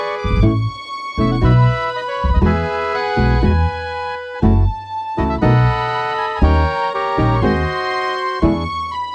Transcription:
0.00 0.40 G#4 soft
0.00 0.40 B4 soft
0.00 0.15 D5 medium
0.00 0.18 C#6 medium
0.19 0.42 D6 medium
0.24 0.30 F#1 soft
0.30 0.36 G1 soft
0.37 0.42 G#1 medium
0.42 0.64 A1 medium
0.42 0.51 E3 medium
0.42 0.51 A3 medium
0.42 0.52 C#4 medium
0.42 0.52 E4 medium
0.42 1.42 C#6 medium
1.17 1.38 E1 soft
1.17 1.34 E3 soft
1.17 1.35 A3 soft
1.17 1.35 C#4 medium
1.17 1.35 E4 medium
1.17 1.30 E5 medium
1.31 1.37 F#5 medium
1.40 1.63 B1 medium
1.40 1.50 B2 medium
1.40 1.51 F#3 medium
1.40 1.51 B3 medium
1.40 1.51 D#4 medium
1.40 1.51 F#4 medium
1.40 2.39 B4 medium
1.40 2.42 B5 medium
1.45 1.90 E5 medium
1.96 2.01 D#5 medium
2.08 2.30 C#5 medium
2.24 2.29 C#2 soft
2.29 2.35 D2 soft
2.34 2.41 D#2 medium
2.34 2.39 D#5 medium
2.41 2.63 E2 medium
2.41 2.51 B2 medium
2.41 2.51 E3 medium
2.41 2.51 G#3 medium
2.41 2.51 B3 medium
2.41 2.51 F#4 medium
2.41 3.40 G#4 medium
2.41 4.18 G#5 medium
2.45 2.92 B4 medium
2.45 2.95 E5 medium
2.94 3.42 B4 medium
2.94 3.45 F#5 medium
3.16 3.38 B1 soft
3.16 3.34 B2 soft
3.16 3.34 E3 medium
3.16 3.34 G#3 soft
3.16 3.34 B3 medium
3.16 3.34 F#4 medium
3.41 3.63 E2 medium
3.41 3.51 B2 medium
3.41 3.51 E3 medium
3.41 3.51 G#3 medium
3.41 3.51 B3 medium
3.41 3.51 F#4 medium
3.41 4.39 B4 medium
3.41 4.15 G#5 medium
4.35 4.42 G#5 soft
4.42 4.64 F#1 medium
4.42 4.51 C#3 medium
4.42 4.52 E3 medium
4.42 4.52 A3 medium
4.42 4.64 A3 medium
4.42 4.52 C#4 medium
4.42 4.64 E4 medium
4.42 4.52 F#4 medium
4.42 4.64 F#4 medium
4.42 5.43 A5 medium
5.17 5.39 C#2 soft
5.17 5.34 C#3 soft
5.17 5.35 E3 soft
5.17 5.39 A3 soft
5.17 5.35 A3 medium
5.17 5.35 C#4 soft
5.17 5.39 E4 soft
5.17 5.39 F#4 soft
5.17 5.35 F#4 medium
5.17 5.23 D#5 medium
5.30 5.35 E5 medium
5.41 5.64 B1 medium
5.41 5.51 B2 medium
5.41 5.51 D#3 medium
5.41 5.52 A3 medium
5.41 5.51 B3 medium
5.41 5.64 B3 medium
5.41 5.64 D#4 medium
5.41 5.52 F#4 medium
5.41 5.64 A4 medium
5.41 6.39 A4 medium
5.41 6.38 D#5 medium
5.41 6.13 F#5 medium
5.41 6.39 B5 medium
6.18 6.26 G#5 medium
6.36 6.43 G#5 medium
6.41 6.63 D#2 medium
6.41 6.51 D#3 medium
6.41 6.51 G3 medium
6.41 6.51 C#4 medium
6.41 6.63 C#4 medium
6.41 6.64 D#4 medium
6.41 6.63 G4 medium
6.41 6.52 G4 medium
6.41 6.93 A#4 medium
6.41 6.93 C#5 medium
6.41 6.90 G5 medium
6.41 7.35 A#5 medium
6.94 7.40 G4 medium
6.94 7.40 A#4 medium
6.94 7.45 C#5 medium
7.17 7.39 A#1 medium
7.17 7.34 D#3 soft
7.17 7.35 G3 medium
7.17 7.38 C#4 soft
7.17 7.35 C#4 soft
7.17 7.39 D#4 soft
7.17 7.39 G4 soft
7.17 7.35 G4 medium
7.36 7.43 C#6 medium
7.41 7.63 D#2 medium
7.41 7.51 D#3 medium
7.41 7.51 G#3 medium
7.41 7.63 C4 medium
7.41 7.51 C4 medium
7.41 7.63 F#4 medium
7.41 7.51 F#4 medium
7.41 8.39 F#4 soft
7.41 7.64 G#4 medium
7.41 8.39 C5 soft
7.41 8.15 D#5 medium
7.41 8.43 C6 medium
8.42 8.63 E2 medium
8.42 8.51 B2 medium
8.42 8.51 D3 medium
8.42 8.51 G#3 medium
8.42 8.51 B3 medium
8.42 8.64 D4 medium
8.42 8.51 E4 medium
8.42 8.64 E4 medium
8.42 8.64 G#4 medium
8.42 8.92 C#6 medium
8.92 9.15 B5 medium

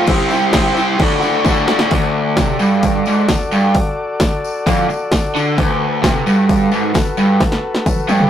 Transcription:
0.06 0.50 C3 loud
0.06 0.51 G3 loud
0.06 0.32 C4 loud
0.06 0.98 E4 medium
0.06 0.31 E4 loud
0.06 0.98 G4 medium
0.06 0.30 G4 loud
0.06 0.98 C5 medium
0.06 kick loud
0.06 tambourine medium
0.06 crash medium
0.11 0.28 C5 loud
0.29 0.54 E4 medium
0.29 0.54 G4 medium
0.29 0.55 C5 medium
0.29 tambourine medium
0.34 0.52 C4 medium
0.42 tambourine soft
0.51 0.97 C3 loud
0.51 0.98 G3 medium
0.51 0.78 C4 loud
0.51 0.76 E4 medium
0.51 0.75 G4 loud
0.51 kick loud
0.51 snare loud
0.51 tambourine medium
0.51 crash medium
0.56 0.73 C5 loud
0.65 tambourine soft
0.74 0.99 E4 medium
0.74 0.98 G4 medium
0.74 0.97 C5 medium
0.74 tambourine medium
0.79 0.99 C4 medium
0.96 1.24 D2 loud
0.96 1.22 A2 loud
0.96 1.88 F#4 medium
0.96 1.89 A4 medium
0.96 1.90 D5 medium
0.96 kick loud
0.96 tambourine soft
0.96 crash medium
1.00 1.22 D3 loud
1.00 1.21 A3 loud
1.00 1.19 F#4 loud
1.11 tambourine soft
1.20 1.43 A2 medium
1.20 1.45 D3 medium
1.20 1.47 A3 medium
1.20 1.48 F#4 loud
1.20 tambourine medium
1.25 1.70 D2 medium
1.34 tambourine soft
1.44 1.89 A2 medium
1.44 1.71 D3 medium
1.44 1.69 A3 medium
1.44 kick loud
1.44 snare medium
1.44 tambourine loud
1.49 1.66 F#4 medium
1.58 tambourine soft
1.68 1.91 A3 medium
1.68 1.90 F#4 medium
1.68 snare loud
1.68 tambourine soft
1.72 1.92 D3 medium
1.79 snare medium
1.79 tambourine soft
1.90 2.37 D2 loud
1.90 5.53 F#4 medium
1.90 5.54 A4 medium
1.90 5.55 D5 medium
1.90 kick loud
1.90 open hi-hat medium
2.37 2.59 C3 loud
2.37 kick loud
2.37 snare loud
2.37 open hi-hat medium
2.37 tambourine loud
2.59 3.05 G2 loud
2.59 tambourine medium
2.83 kick loud
2.83 open hi-hat medium
2.83 tambourine medium
3.06 3.28 G#2 loud
3.06 tambourine medium
3.28 3.47 D2 medium
3.28 kick loud
3.28 snare loud
3.28 open hi-hat medium
3.28 tambourine loud
3.52 3.74 G2 loud
3.52 tambourine medium
3.75 kick loud
3.75 open hi-hat medium
4.20 kick loud
4.20 snare loud
4.20 open hi-hat medium
4.20 tambourine loud
4.44 tambourine medium
4.67 4.89 F2 loud
4.67 kick loud
4.67 open hi-hat medium
4.67 tambourine medium
4.89 muted overdriven electric guitar stroke medium
4.89 tambourine medium
5.12 kick loud
5.12 snare loud
5.12 open hi-hat medium
5.12 tambourine loud
5.36 5.58 D3 loud
5.36 tambourine medium
5.57 6.03 D2 loud
5.57 8.30 F#4 medium
5.57 8.30 A4 medium
5.57 8.30 B4 medium
5.57 kick loud
5.57 open hi-hat medium
6.03 6.26 C3 loud
6.03 kick loud
6.03 snare loud
6.03 open hi-hat medium
6.03 tambourine loud
6.27 6.72 G2 loud
6.27 tambourine medium
6.49 kick loud
6.49 open hi-hat medium
6.49 tambourine medium
6.71 6.94 G#2 loud
6.71 tambourine medium
6.94 7.13 D2 medium
6.94 kick loud
6.94 snare loud
6.94 open hi-hat medium
6.94 tambourine medium
7.17 7.40 G2 loud
7.17 tambourine medium
7.40 kick loud
7.40 snare medium
7.40 open hi-hat medium
7.40 tambourine soft
7.52 snare medium
7.75 snare medium
7.86 kick loud
7.86 open hi-hat medium
7.86 high tom medium
7.86 tambourine medium
8.08 8.30 G2 loud
8.08 high tom medium
8.08 tambourine medium
8.20 mid tom medium

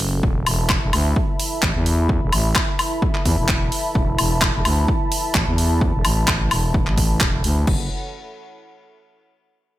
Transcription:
0.00 0.22 F#1 loud
0.00 0.19 C#4 medium
0.00 0.19 F#4 medium
0.00 0.19 A4 medium
0.00 open hi-hat loud
0.23 0.45 E1 loud
0.23 7.63 E4 medium
0.23 7.63 E5 medium
0.23 7.63 A5 medium
0.23 7.63 B5 medium
0.23 kick loud
0.46 0.80 E1 loud
0.46 open hi-hat loud
0.46 high woodblock medium
0.69 kick loud
0.69 clap loud
0.69 high woodblock medium
0.82 0.91 E1 loud
0.93 1.15 D2 loud
0.93 open hi-hat loud
0.93 high woodblock medium
1.16 kick loud
1.40 open hi-hat loud
1.62 1.74 A1 medium
1.62 kick loud
1.62 clap loud
1.76 2.20 E2 loud
1.86 open hi-hat loud
2.09 kick loud
2.22 2.31 E1 loud
2.33 2.54 A1 loud
2.33 open hi-hat loud
2.33 high woodblock medium
2.55 kick loud
2.55 clap loud
2.55 high woodblock medium
2.79 open hi-hat loud
2.79 high woodblock medium
3.02 kick loud
3.15 clap soft
3.25 3.36 E2 loud
3.25 kick medium
3.25 open hi-hat loud
3.38 3.70 E1 medium
3.48 kick loud
3.48 clap loud
3.72 open hi-hat loud
3.95 4.17 E1 loud
3.95 kick loud
4.18 4.53 E1 loud
4.18 open hi-hat loud
4.18 high woodblock medium
4.41 kick loud
4.41 clap loud
4.41 high woodblock medium
4.55 4.63 E1 loud
4.65 4.87 D2 medium
4.65 open hi-hat loud
4.65 high woodblock medium
4.88 kick loud
5.12 open hi-hat loud
5.35 5.46 A1 loud
5.35 kick loud
5.35 clap loud
5.48 5.92 E2 loud
5.58 open hi-hat loud
5.81 kick loud
5.94 6.03 E1 loud
6.05 6.26 A1 loud
6.05 open hi-hat loud
6.05 high woodblock medium
6.27 6.49 A1 loud
6.27 kick loud
6.27 clap loud
6.27 high woodblock medium
6.51 6.85 E1 loud
6.51 open hi-hat loud
6.51 high woodblock medium
6.74 kick loud
6.87 7.19 A1 loud
6.87 clap soft
6.98 kick medium
6.98 open hi-hat loud
7.20 7.42 E1 loud
7.20 kick loud
7.20 clap loud
7.44 7.66 D2 medium
7.44 open hi-hat loud
7.67 7.89 F#1 loud
7.67 7.89 A4 medium
7.67 7.89 C#5 medium
7.67 7.89 F#5 medium
7.67 kick loud
7.67 crash medium

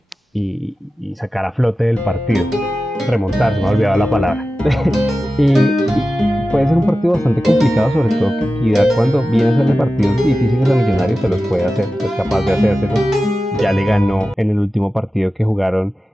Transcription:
1.96 2.82 F1 medium
1.96 2.61 F3 soft
2.30 2.62 C4 soft
2.35 2.40 A#4 medium
2.52 3.00 G#4 medium
2.62 2.94 F3 soft
2.95 3.27 C5 soft
3.00 3.08 C#4 medium
3.28 3.50 C2 medium
3.28 3.60 F3 soft
3.33 4.24 D#4 medium
3.61 4.24 C2 medium
3.61 3.93 C4 soft
3.94 4.25 F3 soft
4.27 4.58 C4 soft
4.59 5.42 C#2 medium
4.59 5.22 C#3 medium
4.90 5.21 G#3 soft
4.90 5.09 C5 medium
5.09 5.49 A#4 medium
5.23 5.53 C#3 soft
5.48 5.54 F4 medium
5.55 5.86 G#3 soft
5.55 5.80 D#4 medium
5.78 5.85 G4 medium
5.86 6.07 G#1 medium
5.86 6.18 C#3 soft
5.86 6.78 F4 medium
6.19 6.80 G#1 medium
6.19 6.49 G#3 soft
6.50 6.80 C#3 medium
6.82 7.12 G#3 soft
7.14 7.96 D#2 medium
7.14 7.77 D#3 medium
7.45 7.75 A#3 medium
7.45 7.60 C5 medium
7.60 8.09 A#4 medium
7.78 8.08 D#3 soft
8.08 8.39 A#3 soft
8.08 8.39 D#4 medium
8.41 8.61 A#1 medium
8.41 8.72 D#3 soft
8.73 9.35 A#1 medium
8.73 9.03 A#3 soft
8.73 8.90 C5 medium
8.90 9.37 A#4 medium
9.04 9.35 D#3 soft
9.35 9.66 A#3 soft
9.39 9.67 D#4 medium
9.67 10.50 C2 medium
9.67 10.29 C3 medium
9.99 10.29 G3 soft
10.03 10.18 A#4 medium
10.18 10.64 G#4 medium
10.31 10.61 C3 soft
10.62 10.93 G3 soft
10.62 10.96 F4 medium
10.93 11.15 G2 medium
10.93 11.25 C3 soft
10.99 11.04 E4 medium
11.09 11.12 E4 soft
11.16 11.20 E4 soft
11.21 11.26 E4 soft
11.25 11.90 G2 medium
11.25 11.58 G3 soft
11.32 11.35 E4 soft
11.38 11.42 E4 soft
11.44 11.49 E4 soft
11.53 11.57 E4 soft
11.59 11.91 C3 soft
11.59 11.65 E4 soft
11.68 11.73 E4 soft
11.76 11.80 E4 soft
11.83 11.88 E4 soft
11.92 12.24 G3 soft
12.00 12.30 F4 medium
12.25 13.09 C#2 medium
12.25 12.88 C#3 soft
12.31 12.47 G4 medium
12.47 12.94 F4 medium
12.57 12.88 G#3 soft
12.90 13.21 C#3 soft
12.96 13.12 G4 medium
13.12 13.58 G#4 medium
13.22 13.53 G#3 soft
13.54 13.75 G#1 medium
13.54 13.86 C#3 soft
13.59 14.34 B4 medium
13.87 14.34 G#1 medium
13.87 14.18 G#3 soft
14.20 14.34 C#3 medium

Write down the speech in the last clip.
y, sacar a flote del partido, remontarse, me ha olvidado la palabra. y, puede ser un partido bastante complicado, sobre todo que Kida cuando viene a hacerle partidos difíciles a Millonarios se los puede hacer, es capaz de hacérselos. Ya le ganó en el último partido que jugaron